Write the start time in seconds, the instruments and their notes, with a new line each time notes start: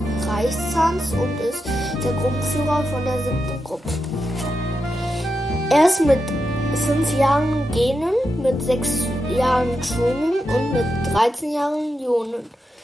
Already playing: grand piano D2 D3 F3 A#3 D4 G4, double bass D2, string section G3 A#3 F4
0.03 violin D4, bandoneon D5
0.44 violin D#4, bandoneon D#5
0.57 violin F4, bandoneon F5
0.98 violin D#4, bandoneon D#5
1.10 grand piano G1 G2 F3 A#3 D4 G4, double bass G1, string section G3 A#3 F4, violin D4, bandoneon D5
1.52 violin F4, bandoneon F5
1.65 grand piano C2 C3 D#3 A#3 C4 G4, double bass C2, string section A#3 C4 D#4, violin G4, bandoneon G5
1.91 double bass G1, grand piano G1 G2 D#3 A#3 C4, string section A#3 C4 D#4, violin D#4
1.95 grand piano G4, bandoneon D#5
3.30 double bass C2, grand piano C2 C3 D#3 A#3 C4 G4, string section A#3 C4 D#4
3.84 grand piano D#2 D#3 F3 A#3 D#4 G4, double bass D#2, string section G3 D#4 F4
4.10 grand piano A#1 A#2 F3 A#3 D#4, double bass A#1, string section G3 D#4 F4
4.14 grand piano G4
4.33 violin F4, bandoneon F5
4.40 violin D#4, bandoneon D#5
4.82 violin F4, bandoneon F5
5.23 violin G4, bandoneon G5
5.48 grand piano D#2 D#3 F3 A#3 D#4 G4, double bass D#2, string section G3 D#4 F4
6.04 grand piano D2 D3 F#3 C4 D4 A4, double bass D2, string section C4 D4 F#4, violin D4, bandoneon D5
6.30 double bass A1, grand piano A1 A2 F#3 C4 D4, string section C4 D4 F#4
6.34 grand piano A4
7.69 grand piano D2 D3 F#3 C4 D4 A4, double bass D2, string section C4 D4 F#4
8.24 double bass A#1, grand piano A#1 A#2 F3 A#3 D4 A4, string section A#3 D4 A4
8.49 grand piano F1 F2 F3 A#3 D4, double bass F1, string section A#3 D4 A4
8.54 grand piano A4
8.80 violin D4, bandoneon D5
9.22 violin D#4, bandoneon D#5
9.36 violin F4, bandoneon F5
9.77 violin D#4, bandoneon D#5
9.89 double bass A#1, grand piano A#1 A#2 F3 A#3 D4 A4, string section A#3 D4 A4, violin F4, bandoneon F5
10.31 violin G4, bandoneon G5
10.44 double bass A1, grand piano A1 A2 E3 A3 C#4 G4, string section A3 C#4 G4, violin A4, bandoneon A5
10.70 grand piano E1 E2 E3 A3 C#4, double bass E1, string section A3 C#4 G4, violin G4
10.74 grand piano G4, bandoneon G5